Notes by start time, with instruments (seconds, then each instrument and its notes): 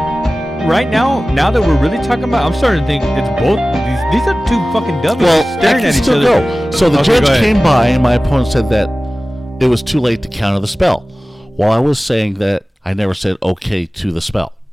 Already playing: clean electric guitar D#3 F3, steel-string acoustic guitar A#3 D#4 G4, pedal steel guitar A#5
0.07 clean electric guitar A#3 D#4 G4
0.23 upright bass D#2, steel-string acoustic guitar D#3 F3 A#3 D#4 G4, kick, closed hi-hat
0.28 pedal steel guitar G5
0.59 clean electric guitar F3 A#3 D#4 G4, pedal steel guitar D#5
0.76 clean electric guitar A#3 D#4 G4
0.93 clean electric guitar D#3 F3 A#3 D#4 G4, snare, closed hi-hat
1.28 upright bass C2, clean electric guitar C3 G3 C4 D#4 G4, kick
1.45 clean electric guitar C4 D#4 G4
1.62 upright bass C2, clean electric guitar C3 G3 C4 D#4 G4, closed hi-hat
1.97 upright bass C2, clean electric guitar G3 C4 D#4 G4
2.14 clean electric guitar C4 D#4 G4
2.32 clean electric guitar C3 G3 C4 D#4 G4, snare, closed hi-hat
2.65 clean electric guitar G3, steel-string acoustic guitar G4
2.69 clean electric guitar C4 D#4 G4
2.86 clean electric guitar C4 D#4 G4
3.00 upright bass C2, steel-string acoustic guitar C3 G3 C4 D#4 G4, kick, closed hi-hat
3.36 upright bass C2, clean electric guitar G3 C4 D#4, steel-string acoustic guitar G4, pedal steel guitar D#5
3.41 clean electric guitar G4
3.57 clean electric guitar C4 D#4 G4, pedal steel guitar F5
3.73 clean electric guitar C3 G3 C4 D#4 G4, pedal steel guitar G5, snare, closed hi-hat
3.94 pedal steel guitar A#5
4.08 clean electric guitar G3 C4 D#4, steel-string acoustic guitar G4
4.13 clean electric guitar G4
4.29 clean electric guitar C4 D#4 G4
4.46 upright bass F2, clean electric guitar F3 C4 F4 A#4, kick, closed hi-hat
4.81 clean electric guitar F3 C4, steel-string acoustic guitar A#4
4.85 clean electric guitar F4 A#4
5.02 clean electric guitar C4 F4 A#4
5.20 clean electric guitar F3 C4 F4 A#4, cross-stick, closed hi-hat
5.41 pedal steel guitar G5
5.58 clean electric guitar F3 C4 F4 A#4, pedal steel guitar F5
5.76 clean electric guitar C4 F4 A#4, pedal steel guitar D#5
5.96 upright bass D#2, clean electric guitar D#3 F3 G3 D#4 A#4, steel-string acoustic guitar A#3 F4 G4, kick, closed hi-hat
6.34 clean electric guitar F3 G3 D#4 A#4, steel-string acoustic guitar A#3 F4 G4, pedal steel guitar A#4
6.55 clean electric guitar G3 D#4 A#4
6.73 clean electric guitar D#3 F3 G3 D#4 A#4, steel-string acoustic guitar A#3 F4 G4, cross-stick, closed hi-hat
7.13 upright bass C#2, clean electric guitar F3 G3 D#4 A#4, steel-string acoustic guitar A#3 F4 G4, snare
7.33 clean electric guitar G3 D#4 A#4, floor tom
7.53 upright bass C2, clean electric guitar C3 G3 C4 D#4 G4, kick, ride
7.60 steel-string acoustic guitar D#4 G4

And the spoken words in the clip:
right now, now that we're really talking about, I'm starting to think it's both these. These are two fucking dummies Well, staring I can at each still other. go. So the Okay, judge came by, and my opponent said that it was too late to counter the spell, while I was saying that I never said okay to the spell.